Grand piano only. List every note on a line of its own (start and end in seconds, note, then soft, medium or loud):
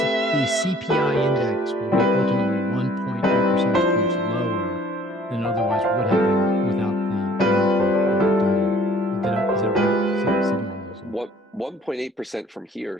0.00 0.60 A3 medium
0.00 0.60 C4 medium
0.00 0.60 G4 medium
0.00 0.60 B4 medium
0.89 1.08 A3 medium
0.89 1.08 F4 medium
0.89 1.09 G4 medium
0.89 1.09 B4 loud
1.14 1.71 A3 medium
1.14 1.71 F4 medium
1.14 1.72 G4 medium
1.14 1.72 D5 medium
1.92 2.68 G3 medium
1.92 2.68 C4 medium
1.92 2.68 E4 medium
1.92 2.00 A#4 medium
2.00 2.72 B4 medium
3.23 3.75 G3 medium
3.23 3.76 C4 medium
3.23 3.30 D#4 medium
3.23 3.76 B4 loud
3.30 3.73 E4 medium
3.74 4.58 F3 medium
3.74 4.58 D4 medium
3.74 4.58 E4 medium
3.74 4.59 C5 loud
5.45 5.58 C5 medium
5.45 5.57 F5 medium
5.57 5.70 D5 medium
5.57 5.70 G5 medium
5.70 5.83 E5 medium
5.70 5.83 A5 medium
5.84 5.97 C5 medium
5.84 5.96 F5 medium
5.98 6.23 B4 medium
5.98 6.22 E5 medium
6.11 6.85 G3 medium
6.11 6.86 C4 medium
6.11 6.86 F4 medium
6.11 6.86 A4 loud
7.39 7.96 G3 medium
7.39 7.97 C4 medium
7.39 7.97 F4 medium
7.39 7.66 B4 loud
7.80 7.92 G4 medium
7.80 7.92 C5 medium
7.94 8.06 A4 medium
7.94 8.05 D5 medium
8.07 8.31 G4 medium
8.07 8.31 C5 medium
8.20 8.94 G3 medium
8.20 8.94 E4 medium
8.20 8.94 F4 medium
8.20 8.94 A4 medium
9.23 9.36 C5 medium
9.23 9.35 F5 medium
9.36 9.48 B4 medium
9.36 9.48 E5 medium
9.49 9.62 G4 medium
9.49 9.61 C5 medium
9.62 9.87 E4 medium
9.62 9.87 A4 medium
9.75 10.16 G#3 medium
9.75 10.16 F4 medium
9.75 10.17 G4 medium
9.75 10.17 B4 loud
10.27 10.51 G3 medium
10.27 10.51 C4 medium
10.27 10.51 E4 medium
10.27 10.51 B4 medium